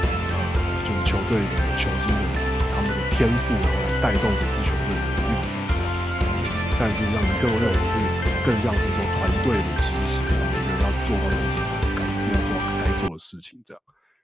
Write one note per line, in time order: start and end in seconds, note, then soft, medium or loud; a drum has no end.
0.00 0.25 F1 loud
0.00 0.28 F2 medium
0.00 0.28 C3 medium
0.00 0.27 F3 medium
0.00 0.29 C4 medium
0.00 0.33 A4 loud
0.00 0.27 A5 loud
0.00 kick loud
0.00 snare loud
0.00 ride loud
0.00 cowbell medium
0.05 0.29 F4 medium
0.05 0.29 A4 medium
0.28 0.50 F1 loud
0.28 0.53 F2 medium
0.28 0.54 C3 medium
0.28 0.54 F3 loud
0.28 0.55 C4 loud
0.28 0.55 F4 loud
0.28 0.54 G4 loud
0.28 0.56 A4 loud
0.28 snare soft
0.28 ride medium
0.33 0.55 G5 medium
0.54 0.76 F1 loud
0.54 1.04 F2 medium
0.54 1.05 C3 medium
0.54 1.05 F3 loud
0.54 1.07 C4 loud
0.54 1.29 F4 medium
0.54 1.06 F4 loud
0.54 1.07 A4 loud
0.54 kick loud
0.54 ride loud
0.54 cowbell loud
0.59 1.30 F5 medium
0.80 1.02 F1 medium
0.80 ride medium
1.05 1.28 F1 medium
1.05 1.29 F2 medium
1.05 1.30 C3 loud
1.05 1.30 F3 medium
1.05 1.32 C4 medium
1.05 1.31 F4 medium
1.05 1.32 A4 loud
1.05 kick loud
1.05 snare loud
1.05 ride loud
1.05 cowbell medium
1.30 1.54 B1 medium
1.30 1.55 F2 medium
1.30 1.56 C3 medium
1.30 1.56 F3 medium
1.30 1.57 C4 loud
1.30 1.57 F4 loud
1.30 1.57 A4 loud
1.30 ride medium
1.50 1.58 A4 medium
1.50 1.59 A5 medium
1.57 2.00 C2 loud
1.57 2.09 C3 loud
1.57 2.09 G3 loud
1.57 2.09 C4 loud
1.57 2.10 D4 loud
1.57 2.10 G4 loud
1.57 kick loud
1.57 ride loud
1.57 cowbell medium
1.61 2.07 G5 medium
1.83 ride medium
2.08 2.30 C2 loud
2.08 2.34 C3 medium
2.08 2.35 G3 medium
2.08 2.36 C4 medium
2.08 2.36 D4 medium
2.08 2.37 G4 loud
2.08 2.22 G4 medium
2.08 kick loud
2.08 snare loud
2.08 ride loud
2.08 cowbell medium
2.14 2.21 G5 medium
2.34 2.56 C2 loud
2.34 2.59 C3 medium
2.34 2.60 G3 loud
2.34 2.61 C4 loud
2.34 2.62 D4 medium
2.34 2.62 G4 loud
2.34 2.89 A4 loud
2.34 snare soft
2.34 ride medium
2.40 2.85 A5 medium
2.59 2.82 C2 loud
2.59 3.11 C3 loud
2.59 3.12 G3 medium
2.59 3.13 C4 loud
2.59 3.12 D4 loud
2.59 3.13 G4 loud
2.59 kick loud
2.59 ride loud
2.59 cowbell loud
2.84 3.06 C2 medium
2.84 ride medium
2.89 3.14 B4 loud
2.89 3.12 B5 medium
3.11 3.33 C2 loud
3.11 3.37 C3 medium
3.11 3.38 G3 medium
3.11 3.39 C4 loud
3.11 3.38 D4 medium
3.11 3.39 G4 loud
3.11 kick loud
3.11 snare loud
3.11 ride loud
3.11 cowbell medium
3.15 3.66 G4 loud
3.15 3.61 G5 medium
3.35 3.57 C2 medium
3.35 3.63 C3 loud
3.35 3.63 G3 medium
3.35 ride medium
3.39 3.65 C4 loud
3.39 3.65 D4 loud
3.39 3.65 G4 loud
3.63 3.85 C2 loud
3.63 4.14 C3 loud
3.63 4.14 G3 loud
3.63 4.15 C4 loud
3.63 4.15 D4 loud
3.63 4.15 G4 loud
3.63 4.44 B4 loud
3.63 4.38 B5 medium
3.63 kick loud
3.63 ride loud
3.63 cowbell loud
3.88 4.09 C2 medium
3.88 ride medium
4.15 4.36 C2 loud
4.15 4.38 C3 medium
4.15 4.39 G3 medium
4.15 4.40 C4 loud
4.15 4.40 D4 medium
4.15 4.40 G4 loud
4.15 kick loud
4.15 snare loud
4.15 ride loud
4.15 cowbell medium
4.39 4.61 C2 medium
4.39 4.63 C3 medium
4.39 4.63 G3 medium
4.39 4.64 C4 medium
4.39 4.64 D4 medium
4.39 4.65 G4 loud
4.39 4.66 A4 loud
4.39 ride medium
4.44 4.66 A5 medium
4.64 4.87 C2 loud
4.64 5.15 C3 medium
4.64 5.16 G3 medium
4.64 5.17 C4 loud
4.64 5.17 D4 loud
4.64 5.17 G4 loud
4.64 kick loud
4.64 ride loud
4.64 cowbell loud
4.69 5.41 G4 medium
4.69 5.41 G5 medium
4.91 5.13 C2 medium
4.91 ride medium
5.16 5.39 C2 medium
5.16 5.40 C3 medium
5.16 5.41 G3 medium
5.16 5.42 C4 medium
5.16 5.42 D4 medium
5.16 5.42 G4 medium
5.16 kick loud
5.16 snare loud
5.16 ride loud
5.16 cowbell medium
5.41 5.64 G2 medium
5.41 5.66 C3 medium
5.41 5.67 G3 medium
5.41 5.68 C4 medium
5.41 5.67 D4 loud
5.41 5.67 G4 loud
5.41 ride medium
5.68 6.12 F1 medium
5.68 6.19 F2 medium
5.68 6.19 C3 loud
5.68 6.20 F3 loud
5.68 6.20 C4 loud
5.68 6.18 F4 loud
5.68 6.21 F4 loud
5.68 6.21 A4 loud
5.68 6.17 F5 medium
5.68 kick loud
5.68 crash loud
5.68 cowbell medium
5.94 ride medium
6.19 6.42 F1 loud
6.19 6.45 F2 medium
6.19 6.45 C3 medium
6.19 6.46 F3 medium
6.19 6.47 C4 medium
6.19 6.46 F4 loud
6.19 6.47 F4 medium
6.19 6.48 A4 medium
6.19 6.43 F5 medium
6.19 kick loud
6.19 snare loud
6.19 ride loud
6.19 cowbell medium
6.45 6.67 F1 loud
6.45 6.71 F2 medium
6.45 6.72 C3 medium
6.45 6.71 F3 medium
6.45 6.72 C4 medium
6.45 6.72 F4 medium
6.45 6.73 A4 medium
6.45 6.93 D5 loud
6.45 6.93 D6 loud
6.45 snare soft
6.45 ride loud
6.71 6.92 F1 medium
6.71 7.22 F2 medium
6.71 7.23 C3 loud
6.71 7.22 F3 medium
6.71 7.24 C4 loud
6.71 7.23 F4 loud
6.71 7.24 A4 loud
6.71 kick loud
6.71 ride loud
6.71 cowbell loud
6.95 7.18 F1 medium
6.95 7.22 D5 loud
6.95 7.21 D6 medium
6.95 ride medium
7.21 7.44 F1 loud
7.21 7.47 F2 medium
7.21 7.47 C3 medium
7.21 7.48 F3 medium
7.21 7.49 C4 medium
7.21 7.49 F4 medium
7.21 7.50 A4 medium
7.21 7.49 C5 loud
7.21 7.46 C6 medium
7.21 kick loud
7.21 snare loud
7.21 ride loud
7.21 cowbell medium
7.47 7.70 F1 medium
7.47 7.71 F2 medium
7.47 7.72 C3 medium
7.47 7.73 F3 medium
7.47 7.75 C4 loud
7.47 7.75 F4 loud
7.47 7.75 A4 loud
7.47 7.74 B4 loud
7.47 7.71 B5 medium
7.47 ride medium
7.72 7.95 F1 loud
7.72 8.23 F2 loud
7.72 8.24 C3 loud
7.72 8.24 F3 loud
7.72 8.25 C4 loud
7.72 8.20 A4 loud
7.72 8.20 A5 medium
7.72 kick loud
7.72 ride loud
7.72 cowbell loud
7.76 8.25 F4 loud
7.76 8.25 A4 loud
7.99 8.20 F1 loud
7.99 ride medium
8.22 8.46 F1 loud
8.22 8.50 F2 medium
8.22 8.51 C3 medium
8.22 8.49 F3 medium
8.22 8.51 C4 medium
8.22 8.50 F4 medium
8.22 8.50 C5 loud
8.22 8.48 C6 medium
8.22 kick loud
8.22 ride loud
8.22 cowbell medium
8.26 8.50 A4 medium
8.26 snare loud
8.48 8.71 F1 loud
8.48 8.75 F2 medium
8.48 8.74 F3 medium
8.48 8.74 C4 medium
8.48 8.75 F4 medium
8.48 8.61 A4 medium
8.48 8.75 A4 medium
8.48 8.55 A5 medium
8.48 ride medium
8.52 8.76 C3 medium
8.73 8.97 F1 medium
8.73 9.26 F2 loud
8.73 9.26 F3 loud
8.73 9.26 C4 loud
8.73 9.27 F4 loud
8.73 9.22 A4 loud
8.73 9.27 A4 loud
8.73 9.22 A5 medium
8.73 kick loud
8.73 ride loud
8.73 cowbell loud
8.77 9.27 C3 loud
9.01 9.22 F1 medium
9.01 ride medium
9.23 9.48 F1 loud
9.23 9.52 F3 medium
9.23 9.52 C4 medium
9.23 9.61 A4 loud
9.23 9.61 A5 medium
9.23 cowbell medium
9.28 9.53 F2 loud
9.28 9.53 C3 medium
9.28 9.53 F4 medium
9.28 9.53 A4 medium
9.28 kick loud
9.28 snare loud
9.28 ride loud
9.53 9.74 D2 loud
9.53 9.77 F2 medium
9.53 9.76 C3 medium
9.53 9.77 F3 medium
9.53 9.77 C4 loud
9.53 9.78 F4 loud
9.53 9.78 A4 loud
9.53 ride medium
9.76 10.21 C2 loud
9.76 10.27 C3 medium
9.76 10.29 G3 loud
9.76 10.29 C4 loud
9.76 10.30 D4 loud
9.76 10.26 G4 loud
9.76 10.30 G4 loud
9.76 10.25 G5 medium
9.76 kick loud
9.76 ride loud
9.76 cowbell loud
10.05 ride medium
10.27 10.51 C2 medium
10.27 10.54 C3 medium
10.27 10.55 G3 medium
10.27 10.55 C4 medium
10.27 10.56 D4 medium
10.27 10.52 G4 medium
10.27 10.56 G4 medium
10.27 10.52 G5 medium
10.27 kick loud
10.27 snare loud
10.27 ride loud
10.27 cowbell medium
10.53 10.77 C2 loud
10.53 10.79 C3 medium
10.53 10.80 G3 medium
10.53 10.80 C4 medium
10.53 10.81 D4 medium
10.53 10.81 G4 loud
10.53 10.81 A4 medium
10.53 10.78 A5 medium
10.53 ride medium
10.78 11.02 C2 medium
10.78 11.30 C3 loud
10.78 11.31 G3 loud
10.78 11.32 C4 loud
10.78 11.32 D4 loud
10.78 11.29 G4 loud
10.78 11.33 G4 loud
10.78 11.27 G5 medium
10.78 kick loud
10.78 ride loud
10.78 cowbell loud
11.06 11.28 C2 medium
11.06 ride medium
11.30 11.53 C2 medium
11.30 11.55 C3 medium
11.30 11.56 G3 medium
11.30 11.56 C4 medium
11.30 11.56 D4 loud
11.30 11.56 G4 loud
11.30 11.57 G4 loud
11.30 11.55 G5 medium
11.30 kick loud
11.30 snare loud
11.30 ride loud
11.30 cowbell medium
11.56 11.79 A1 loud
11.56 11.81 C3 loud
11.56 11.82 G3 loud
11.56 11.82 C4 loud
11.56 11.82 D4 loud
11.56 13.08 G4 loud
11.56 11.82 G4 loud
11.56 13.08 G5 medium
11.56 ride medium
11.81 12.04 G1 loud
11.81 12.32 G2 loud
11.81 12.33 D3 loud
11.81 12.33 G3 loud
11.81 12.34 B3 loud
11.81 12.34 D4 loud
11.81 12.35 G4 loud
11.81 kick loud
11.81 ride loud
11.81 cowbell loud
12.08 12.29 G1 loud
12.08 ride medium
12.33 12.56 G1 loud
12.33 12.57 G2 medium
12.33 12.58 D3 medium
12.33 12.58 G3 loud
12.33 12.59 B3 medium
12.33 12.59 D4 medium
12.33 12.60 G4 medium
12.33 kick loud
12.33 snare loud
12.33 ride loud
12.33 cowbell medium
12.58 12.81 G1 loud
12.58 12.84 G2 medium
12.58 12.84 D3 medium
12.58 12.85 G3 medium
12.58 12.86 B3 medium
12.58 12.86 D4 medium
12.58 12.86 G4 loud
12.58 ride medium
12.85 13.07 G1 medium
12.85 13.08 G2 medium
12.85 13.08 D3 medium
12.85 13.08 G3 loud
12.85 13.08 B3 loud
12.85 13.08 D4 loud
12.85 13.08 G4 loud
12.85 kick loud
12.85 ride loud
12.85 cowbell loud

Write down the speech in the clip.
嗯、呃，就是球队的球星的他们的天赋，然后来带动整支球队的运转这样。嗯哼。但是像尼克我认为我是更像是说团队的执行，然后每个人要做到自己的该一定要做该做的事情这样。